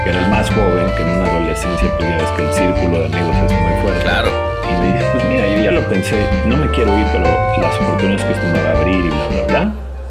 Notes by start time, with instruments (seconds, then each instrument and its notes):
Already playing: upright bass A1, cuban tres D4, clarinet C5
0.12 steel-string acoustic guitar G3 C4 G4, cuban tres A3, high conga
0.31 upright bass A1, steel-string acoustic guitar D3 G3 C4 G4, high conga, short guiro
0.50 cuban tres C4, clarinet A4, high conga, short guiro
0.69 steel-string acoustic guitar E3 G3 C4 E4, high conga, long guiro
0.88 cuban tres E4, clarinet E5, high conga
1.06 steel-string acoustic guitar E3 G3 C4 E4, high conga, short guiro
1.25 upright bass E2, steel-string acoustic guitar G3 C4 E4, cuban tres A4, clarinet E5, short guiro
1.44 muted steel-string acoustic guitar stroke, high conga, long guiro
1.63 steel-string acoustic guitar G3 C4 E4, cuban tres E4, clarinet D5, high conga
1.81 upright bass D2, steel-string acoustic guitar E3 G3 C4 E4, high conga, short guiro
2.00 cuban tres A4, clarinet C5, short guiro
2.19 steel-string acoustic guitar D3 A3 D4 F#4, cuban tres A3, clarinet D5, high conga, long guiro
2.38 clarinet A4, high conga
2.56 steel-string acoustic guitar D3 A3 D4 F#4, cuban tres D4, high conga, short guiro
2.75 upright bass D2, steel-string acoustic guitar A3 D4 F#4, high conga, short guiro
2.94 cuban tres F#4, muted steel-string acoustic guitar stroke, high conga, long guiro
3.13 cuban tres A3, steel-string acoustic guitar A3 D4 F#4, high conga
3.32 upright bass G1, steel-string acoustic guitar D3 A3 D4 F#4, high conga, short guiro
3.50 cuban tres D4, clarinet A#4, high conga, short guiro
3.69 steel-string acoustic guitar D3 F3 A#3 D4 G4, high conga, long guiro
3.87 cuban tres F4, clarinet C5, high conga
4.07 steel-string acoustic guitar F3 A#3 D4 G4, high conga, short guiro
4.25 upright bass D2, steel-string acoustic guitar F3 A#3 D4 G4, cuban tres A#4, clarinet D5, short guiro
4.44 muted steel-string acoustic guitar stroke, high conga, long guiro
4.63 steel-string acoustic guitar F3 A#3 D4 G4, cuban tres F4, clarinet F5, high conga
4.81 upright bass C2, steel-string acoustic guitar F3 A#3 D4 G4, high conga, short guiro
5.00 cuban tres C5, clarinet D#5, short guiro
5.18 steel-string acoustic guitar C3 D#3 A#3 C4 G4, cuban tres C4, high conga, long guiro
5.38 clarinet D#5, high conga
5.56 steel-string acoustic guitar D#3 A#3 C4 G4, cuban tres D#4, high conga, short guiro
5.74 upright bass G2, steel-string acoustic guitar D#3 A#3 C4 G4, clarinet C5, high conga, short guiro
5.94 cuban tres G4, clarinet C5, muted steel-string acoustic guitar stroke, high conga, long guiro
6.12 steel-string acoustic guitar D#3 A#3 C4 G4, cuban tres C4, high conga
6.31 upright bass D2, steel-string acoustic guitar A#3 C4 G4, high conga, short guiro
6.50 clarinet A4, high conga, short guiro
6.68 steel-string acoustic guitar D3 A3 C4 F#4, high conga, long guiro
6.87 cuban tres A4, clarinet F#5, high conga
7.05 steel-string acoustic guitar D3 A3 C4 F#4, high conga, short guiro
7.24 upright bass A1, steel-string acoustic guitar A3 C4 F#4, cuban tres C5, clarinet F#5, short guiro
7.43 muted steel-string acoustic guitar stroke, high conga, long guiro
7.61 steel-string acoustic guitar A3 C4 F#4, cuban tres A4, clarinet D5, high conga
7.80 upright bass G1, steel-string acoustic guitar D3 A3 C4 F#4, high conga, short guiro
7.99 cuban tres A#4, clarinet C5, short guiro
8.18 steel-string acoustic guitar D3 F3 A#3 D4 G4, cuban tres A#3, clarinet A#4, high conga, long guiro
8.36 clarinet C5, high conga
8.55 steel-string acoustic guitar F3 A#3 D4 G4, cuban tres D4, high conga, short guiro
8.74 upright bass D2, steel-string acoustic guitar F3 A#3 D4 G4, clarinet D5, high conga, short guiro
8.93 cuban tres F4, muted steel-string acoustic guitar stroke, high conga, long guiro
9.11 steel-string acoustic guitar F3 A#3 D4 G4, cuban tres A#3, high conga
9.29 upright bass D#2, steel-string acoustic guitar F3 A#3 D4 G4, high conga, short guiro
9.49 cuban tres D#4, trumpet A4, clarinet C5, high conga, short guiro